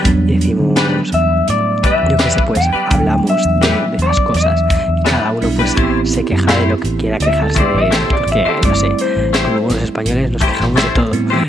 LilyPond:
<<
  \new Staff \with { instrumentName = "Clean electric guitar" } { \time 4/4 \key e \minor \tempo 4 = 84 r4. e''8 d''8 e''4 g''8~ | g''8 e''4 d''8 e''2 | r2 e''16 a'16 d''16 e''16 a'16 d''16 e''16 a'16 | d''8 c''4 r2 r8 | }
  \new Staff \with { instrumentName = "Clean electric guitar" } { \time 4/4 \key e \minor r4 <e d' g' b'>16 r4 r16 <e d' g' b'>16 r16 <e d' g' b'>16 r8 <d' g' b'>16 | r4 <e d' g' b'>16 r4. r16 <e d' g' b'>16 r8 <d' g' b'>16 | <a e' g' c''>16 r8. <a e' g' c''>16 r4 r16 <a e' g' c''>16 r16 <a e' g' c''>16 r8 <e' g' c''>16 | r4 <a e' g' c''>16 r4 r16 <a e' g' c''>16 r16 <a e' g' c''>16 r8 <e' g' c''>16 | }
  \new Staff \with { instrumentName = "Tine electric piano" } { \time 4/4 \key e \minor <fis g b d'>1 | <fis g b d'>2.~ <fis g b d'>8 <g b d' e'>8 | <b c' e' g'>1 | <g a c' e'>2.~ <g a c' e'>8 <g b c' e'>8 | }
  \new Staff \with { instrumentName = "Fingered electric bass" } { \clef bass \time 4/4 \key e \minor e,8. d8. e,8 a,8. e,8 r16 e,16 r16 | d,8 r16 e,8 r16 e,16 r16 e,8. e,8 r16 b,,8 | a,,8. fis,8. a,,8 d,8. a,,8 r16 a,,16 r16 | g,,8 r16 a,,8 r16 a,,16 r16 a,,8. a,,8 r16 a,8 | }
  \new DrumStaff \with { instrumentName = "Drums" } \drummode { \time 4/4 <hh bd>8 hh8 <hh sn>8 hh8 hh8 <hh bd>8 <hh sn>16 bd16 hh8 | <hh bd>8 hh8 <hh sn>8 hh16 bd16 hh8 <hh bd>8 <hh sn>8 hho8 | <hh bd>8 hh8 <hh sn>8 hh8 hh8 <hh bd>8 <hh sn>16 bd16 hh8 | <hh bd>8 hh8 <hh sn>8 <hh sn>8 hh8 <hh bd>16 sn16 <hh sn>16 bd16 hh8 | }
>>